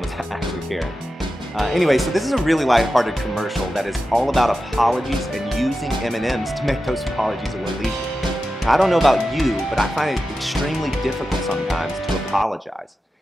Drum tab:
CC |----------------|x---------------|----------------|----------------|
RD |----------------|----------------|----------------|----------------|
HH |--x---x---x-----|--x-x-x-x-x-x-x-|x-x-x-x-x-x-x-x-|x-x-x-x-x-x-x-x-|
SD |----o-------o-o-|----o-------o---|----o-----o-o---|---oo-----o-o---|
BD |o---o---o---o---|o---o---o---o---|o---o---o---o---|o---o---o---o---|

CC |----------------|x---------------|----------------|----------------|
RD |----------------|--x-x-x-x-x-x-x-|x-x-x-x-x-x-x-x-|x-x-x-x-x-x-x-x-|
HH |----------------|----------------|----------------|----------------|
SD |--------------o-|----o-------o---|----o----o--oo--|----o-------o---|
BD |o-o-o-o-o---o---|o---o---o---o---|o---o---o---o---|o---o---o---o---|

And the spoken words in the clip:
was actually Karen. Uh, anyway, so this is a really lighthearted commercial that is all about apologies and using M&Ms to make those apologies a little easier. Now, I don't know about you, but I find it extremely difficult sometimes to apologize,